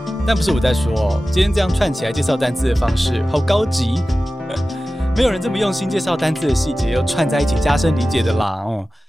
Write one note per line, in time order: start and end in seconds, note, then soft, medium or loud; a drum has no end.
0.00 0.64 D3 medium
0.00 1.08 F4 medium
0.00 0.35 A4 medium
0.00 5.29 D6 medium
0.06 0.48 A3 medium
0.06 cabasa soft
0.19 0.44 C2 medium
0.19 0.69 F3 medium
0.36 1.55 A4 medium
0.36 cabasa medium
0.48 0.90 D2 medium
0.48 3.81 A3 medium
0.48 kick loud
0.48 cross-stick medium
0.48 cabasa medium
0.66 1.24 D3 loud
0.66 cabasa soft
0.78 1.29 F3 medium
0.95 1.19 D2 medium
0.95 cabasa medium
1.09 2.04 F4 medium
1.09 cabasa soft
1.26 1.65 D2 medium
1.26 1.74 D3 medium
1.26 cabasa soft
1.39 kick loud
1.55 3.75 A4 medium
1.55 cabasa medium
1.69 1.82 F2 medium
1.69 2.14 C3 medium
1.69 kick loud
1.69 cabasa medium
1.86 cabasa soft
1.98 2.19 E3 medium
2.15 2.26 F2 medium
2.15 3.04 C3 medium
2.15 cabasa medium
2.27 3.48 C4 medium
2.27 cabasa medium
2.45 2.87 F3 medium
2.45 cabasa soft
2.58 2.84 C2 medium
2.58 3.09 E3 medium
2.75 2.94 E4 medium
2.75 kick medium
2.75 cabasa medium
2.88 3.30 F2 medium
2.88 3.09 F3 loud
2.88 kick loud
2.88 cross-stick medium
2.88 cabasa medium
3.05 3.64 C3 loud
3.05 cabasa soft
3.19 3.69 E3 medium
3.35 3.59 F2 medium
3.35 cabasa medium
3.48 4.68 C4 medium
3.48 cabasa medium
3.66 4.05 F2 medium
3.66 4.07 C3 medium
3.96 4.92 E4 medium
3.96 cabasa medium
4.09 4.22 F2 loud
4.09 4.55 C3 medium
4.09 kick loud
4.09 cabasa soft
4.26 cabasa soft
4.39 4.59 E3 medium
4.56 4.66 F2 medium
4.56 5.44 C3 medium
4.56 cabasa medium
4.69 5.88 C4 medium
4.69 cabasa medium
4.86 5.28 F3 medium
4.86 cabasa soft
4.99 5.24 C2 medium
4.99 5.49 E3 medium
5.15 5.35 E4 medium
5.15 kick medium
5.15 cabasa medium
5.29 5.49 F3 medium
5.46 6.04 C3 loud
5.59 6.09 E3 medium
5.89 8.44 C4 medium
6.05 6.48 C3 medium
6.19 closed hi-hat medium
6.27 closed hi-hat medium
6.36 6.84 E4 medium
6.36 closed hi-hat medium
6.42 closed hi-hat medium
6.49 6.63 F2 loud
6.49 6.94 C3 medium
6.49 8.44 C4 medium
6.49 kick loud
6.49 closed hi-hat soft
6.49 cabasa soft
6.59 8.44 D4 medium
6.77 6.99 F3 medium
6.77 8.44 G4 medium
6.77 kick loud
6.77 cabasa medium
6.96 7.06 F2 medium
6.96 7.85 C3 medium
6.96 closed hi-hat medium
7.09 8.28 F4 medium
7.09 closed hi-hat soft
7.09 cabasa soft
7.26 7.68 A3 medium
7.30 8.44 C5 medium
7.39 7.64 C2 medium
7.39 7.89 F3 medium
7.39 cabasa medium
7.55 8.44 A4 medium
7.55 kick medium
7.55 closed hi-hat medium
7.55 cabasa soft
7.69 8.11 F2 medium
7.69 8.44 A3 medium
7.69 kick loud
7.69 cross-stick medium
7.69 closed hi-hat soft
7.69 cabasa soft
7.86 8.44 C3 loud
7.99 8.44 F3 medium
7.99 cabasa medium
8.16 8.39 F2 medium
8.16 closed hi-hat medium
8.16 cabasa soft
8.19 cabasa soft
8.24 cabasa soft
8.26 cabasa soft
8.28 8.44 F4 medium
8.28 closed hi-hat soft
8.28 cabasa soft
8.30 cabasa soft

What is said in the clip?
但不是我在说哦。今天这样串起来介绍单字的方式好高级，没有人这么用心介绍单字的细节，又串在一起加深理解的啦哦。